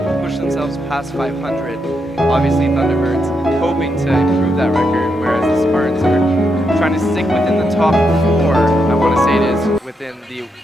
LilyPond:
<<
  \new Staff \with { instrumentName = "Grand piano" } { \time 3/4 \key cis \minor \tempo 4 = 93 cis''2 <e' cis'' e''>4 | <gis' e'' gis''>4 <fis' fis''>4 <gis' e'' gis''>4 | <a' fis'' a''>4 <b' b''>8. <cis'' cis'''>16 <dis' a' dis''>4 | <fis' dis'' fis''>4 <e' e''>4 <fis' dis'' fis''>4 |
<gis' e'' gis''>4 <a' a''>8. <b' b''>16 <cis'' gis'' cis'''>8 r8 | }
  \new Staff \with { instrumentName = "Grand piano" } { \clef bass \time 3/4 \key cis \minor cis,8 <e cis' gis'>4 <e cis' gis'>4 <e cis' gis'>8 | e,16 cis16 e16 cis'16 e'16 cis'16 e'16 cis'16 e'16 cis'16 e16 cis16 | fis,16 fis16 a16 dis'16 a16 dis'16 a16 fis8 a16 fis16 a16 | fis,16 fis16 gis16 bis16 dis'16 bis16 gis16 fis16 bis16 gis16 fis16 gis16 |
e,16 e16 gis16 cis'16 e'16 cis'16 gis16 e16 cis'16 gis16 e16 gis16 | }
>>